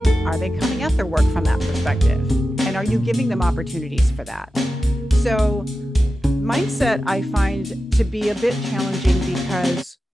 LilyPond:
<<
  \new Staff \with { instrumentName = "Nylon-string guitar" } { \time 7/8 \key bes \minor \tempo 4 = 107 a'2~ a'8 r4 | r2. r8 | r2. r8 | r2. r8 |
r2. r8 | }
  \new Staff \with { instrumentName = "Tine electric piano" } { \time 7/8 \key bes \minor r2 r8 c''4 | r2. r8 | r2. r8 | r2. r8 |
r2 r8 f''8 des''8 | }
  \new Staff \with { instrumentName = "Tine electric piano" } { \time 7/8 \key bes \minor <f a ees' ges'>4 <f a ees' ges'>4 <f a ees' a'>4. | <des bes c' aes'>4 <des bes c' bes'>4 <des bes c' aes'>4.~ | <des bes c' aes'>16 r8. <des bes c' bes'>4 <des bes c' aes'>4.~ | <des bes c' aes'>16 r8. <des bes c' aes'>4 <c bes c' ees'>4.~ |
<c bes c' ees'>16 r8. <des bes c' aes'>4 <des bes c' f'>4. | }
  \new Staff \with { instrumentName = "Fingered electric bass" } { \clef bass \time 7/8 \key bes \minor f,,4 c,8 f,,8 f,,16 f,,8 f,,8 r16 | r8 c4 bes,4. r8 | r2. r8 | r8 des4 c4. r8 |
r2. r8 | }
  \new DrumStaff \with { instrumentName = "Drums" } \drummode { \time 7/8 <hh bd>8 hh8 <hh sn>8 <hh bd>8 <hh bd>8 <hh bd>16 sn16 sn16 tomfh16 | <hh bd>8 <hh bd>8 <hh sn>8 hh8 hh8 <hh bd>8 hh8 | <hh bd>8 hh8 <hh sn>8 <hh bd>8 <hh bd sn>8 <hh bd>8 hh8 | <hh bd>8 <hh bd>8 <hh sn>8 hh8 hh8 <hh bd sn>8 hh8 |
<hh bd>8 sn16 sn16 sn16 sn16 sn16 sn16 <bd sn>16 sn16 sn16 sn16 sn16 sn16 | }
>>